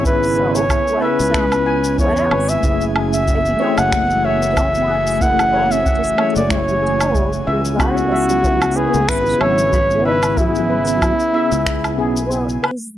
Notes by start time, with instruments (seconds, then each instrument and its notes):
Already playing: fretless electric bass G#1, analog synth pad C#3 C#4 E4 G#5
0.02 tine electric piano B3 C#4 E4, steel pan E4, flugelhorn B4, kick, shaker
0.07 tine electric piano G#4
0.23 shaker
0.38 steel pan B4
0.55 flugelhorn C#5, shaker
0.70 steel pan E4, kick, low woodblock, shaker
0.88 shaker
0.99 tine electric piano B3 C#4 E4, flugelhorn B4, steel pan E5
1.04 tine electric piano G#4
1.20 fretless electric bass C#2, shaker
1.34 steel pan B5, finger snap, kick, shaker
1.52 low woodblock, shaker
1.66 steel pan G#5
1.84 shaker
1.99 fretless electric bass E2, steel pan E4, flugelhorn C#5, kick, shaker
2.16 shaker
2.31 fretless electric bass G#1, steel pan B4, low woodblock
2.49 flugelhorn E5, shaker
2.61 fretless electric bass F#1, analog synth pad E3 A3 F#4, tine electric piano A3 C#4 E4, steel pan E4, kick, shaker
2.66 tine electric piano G#4
2.81 shaker
2.95 steel pan G#4, low woodblock
3.13 flugelhorn E5, shaker
3.28 steel pan E4, kick, shaker
3.45 shaker
3.57 tine electric piano A3 C#4 E4, steel pan C#5
3.63 tine electric piano G#4
3.78 fretless electric bass F#1, flugelhorn F#5, low woodblock, shaker
3.92 steel pan F#5, finger snap, kick, shaker
4.10 shaker
4.25 steel pan C#5, flugelhorn E5
4.42 shaker
4.57 steel pan E4, kick, low woodblock, shaker
4.75 shaker
4.89 steel pan G#4
5.07 shaker
5.19 tine electric piano A3 C#4 E4, steel pan E4, flugelhorn F#5, kick, shaker
5.24 tine electric piano G#4
5.39 low woodblock, shaker
5.54 steel pan C#5
5.71 flugelhorn E5, shaker
5.86 steel pan F#5, kick, shaker
6.04 shaker
6.16 tine electric piano A3 C#4 E4, steel pan C#5, low woodblock
6.21 tine electric piano G#4
6.36 fretless electric bass F#1, flugelhorn D5, shaker
6.50 steel pan E4, flugelhorn C#5, finger snap, kick, shaker
6.68 shaker
6.83 steel pan G#4
7.01 low woodblock, shaker
7.15 steel pan E4, kick, shaker
7.33 shaker
7.47 fretless electric bass C#2, analog synth pad C#3 B3 E4, steel pan E5
7.65 shaker
7.77 tine electric piano B3 C#4 E4, flugelhorn F#4, steel pan B5, kick, low woodblock, shaker
7.82 tine electric piano G#4
7.97 shaker
8.12 steel pan E5
8.29 shaker
8.44 steel pan E4, kick, shaker
8.62 low woodblock, shaker
8.74 tine electric piano B3 C#4 E4, flugelhorn G#4, steel pan B4
8.79 tine electric piano G#4
8.94 fretless electric bass C#2, shaker
9.08 fretless electric bass G#1, steel pan E4, flugelhorn B4, finger snap, kick, shaker
9.26 shaker
9.41 fretless electric bass G#1, flugelhorn C#5, steel pan E5, low woodblock
9.58 shaker
9.73 steel pan B5, kick, shaker
9.91 shaker
10.05 flugelhorn B4, steel pan E5
10.23 low woodblock, shaker
10.35 tine electric piano B3 C#4 E4, steel pan E4, flugelhorn E4, kick, shaker
10.40 tine electric piano G#4
10.55 shaker
10.70 steel pan B4
10.87 shaker
11.02 steel pan E4, kick, low woodblock, shaker
11.20 shaker
11.33 tine electric piano B3 C#4 E4 G#4, steel pan E5
11.52 fretless electric bass C#2, shaker
11.66 steel pan B5, finger snap, kick, shaker
11.84 low woodblock, shaker
11.98 fretless electric bass B1, tine electric piano B3 C#4 E4 G#4, steel pan G#4
12.17 shaker
12.31 steel pan G#4, shaker
12.49 shaker
12.63 steel pan B4, low woodblock